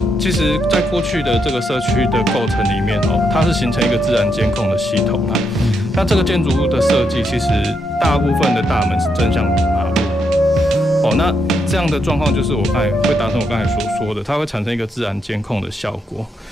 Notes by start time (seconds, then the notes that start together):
Already playing: G1 A#2 G3 A3
0.00 F4
0.34 C5, kick, closed hi-hat
0.60 D5
0.73 snare, closed hi-hat
0.97 snare
1.09 F1, closed hi-hat
1.14 F5
1.33 kick, snare
1.49 F5, closed hi-hat
1.74 G1
1.87 G1 A#2 G3 A3 G4, kick, closed hi-hat
2.13 A5
2.27 G5, snare, closed hi-hat
2.48 A1, kick, snare
2.65 G#1, closed hi-hat
2.90 D#5
3.02 G1 A2 G3 A3 F4 F5, kick, closed hi-hat
3.09 A#2
3.42 kick, closed hi-hat
3.66 D5
3.81 D5, snare, closed hi-hat
4.05 snare
4.17 G1, closed hi-hat
4.41 kick, snare
4.56 closed hi-hat
4.80 C2
4.95 C2 A#2 G3 A3 F4, closed hi-hat
5.35 A#1, snare, closed hi-hat
5.55 A#1, kick, snare
5.74 closed hi-hat
5.94 E2, kick
6.11 D#2 D#3 F#3 C#4 F4, kick, closed hi-hat
6.49 C5, kick, closed hi-hat
6.78 C#5
6.89 snare, closed hi-hat
7.12 snare
7.23 E5, closed hi-hat
7.28 C#2 F5
7.49 kick, snare
7.65 F5, closed hi-hat
7.89 D#2
8.04 D#2 D#3 F3 C#4 G#4, kick, closed hi-hat
8.11 F#3
8.28 G#5
8.43 F#5, snare, closed hi-hat
8.63 F2, kick, snare
8.82 E2, closed hi-hat
9.05 D#5
9.19 D#2 D#3 F#3 C#4 F4 F5, kick, closed hi-hat
9.57 kick, closed hi-hat
9.82 C#5
9.96 C#5, snare, closed hi-hat
10.20 snare
10.32 D#2, closed hi-hat
10.57 kick, snare
10.71 D#3, closed hi-hat
11.11 D#2 D#3 F#3 C#4 F4, kick, closed hi-hat
11.50 F2, snare, closed hi-hat
11.71 kick, snare
11.88 C#2, closed hi-hat
12.10 D#2, kick
12.26 G1 A#2 G3 A3 F4, kick, closed hi-hat
12.65 C5, kick, closed hi-hat
12.92 D5
13.04 snare, closed hi-hat
13.28 snare
13.41 F1, closed hi-hat
13.47 F5
13.65 kick, snare
13.80 closed hi-hat
13.85 F5
14.03 G1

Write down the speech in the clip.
其实，在过去的这个社区的构成里面，哦，它是形成一个自然监控的系统啊。嗯。那这个建筑物的设计，其实大部分的大门是正向马路。哦，那这样的状况就是我刚才会达成我刚才所说的，它会产生一个自然监控的效果。